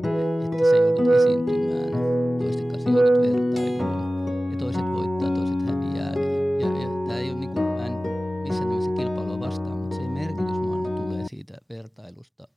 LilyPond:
\new Staff \with { instrumentName = "Steel-string acoustic guitar" } { \time 4/4 \key fis \mixolydian \tempo 4 = 64 << { gis'8 b'4 gis'4 gis'4 fis'16 gis'16 | cis'8 cis''4 cis'4 gis'4 cis'8 | dis'8 ais'4 dis'4 ais'4 dis'8 | } \\ { e4 b4 b,4 b4 | fis,4 fis4 cis4 fis4 | fis,4 fis4 fis,4 fis4 | } >> }